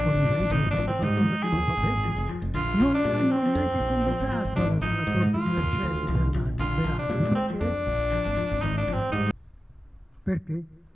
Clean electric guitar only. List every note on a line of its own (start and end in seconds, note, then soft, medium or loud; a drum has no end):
0.01 0.17 F3 medium
0.26 0.43 F3 medium
0.51 0.68 D#3 medium
0.77 0.93 F3 medium
1.03 1.12 G3 medium
1.17 1.34 G#3 medium
1.43 1.59 F3 medium
2.04 2.21 F3 medium
2.29 2.46 F3 medium
2.55 2.71 D3 medium
2.80 2.96 F3 medium
3.05 3.14 G3 medium
3.20 3.36 F3 medium
3.46 3.62 F3 medium
4.07 4.23 F3 medium
4.32 4.48 F3 medium
4.58 4.74 D#3 medium
4.83 4.99 F3 medium
5.08 muted clean electric guitar stroke medium
5.22 5.39 G#3 medium
5.46 5.63 F3 medium
6.09 6.25 F3 medium
6.35 6.51 F3 medium
6.59 6.76 D3 medium
6.85 7.02 F3 medium
7.11 7.20 G3 medium
7.25 7.42 G#3 medium
7.50 7.66 F3 medium
8.12 8.28 F3 medium
8.37 8.54 F3 medium
8.63 8.79 D#3 loud
8.88 9.05 F3 medium
9.14 9.23 G3 medium
9.27 9.31 G#3 medium